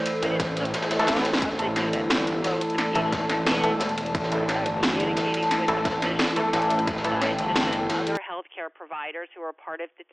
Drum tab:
RD |x-x-x-x-xxxxxxx-|x-x-x-x-x-x-x---|x-x-x-x-x-x-x-x-|x-x-x-x-x-x-x-x-|
HH |x-x-x-xxx-xxxxxx|x-x-x-x-x-x-x-xx|x-x-x-x-x-x-xxxx|x-x-x-x-x-x-x-xx|
SD |----o-o-oooooooo|-o--o---o---oo--|o---o-o-oo--o---|-o--o---o---oo-o|
BD |----o-----------|o---------------|----o-----------|o---------------|

RD |x-x-x-x-x-x-x-x-|x-x-x-x-x-x-x---|
HH |x-x-x-x-x-x-xxxx|x-x-x-x-x-x-x-x-|
SD |o---o-o-oo--o---|-o--o---o---oo--|
BD |----o-----------|o---------------|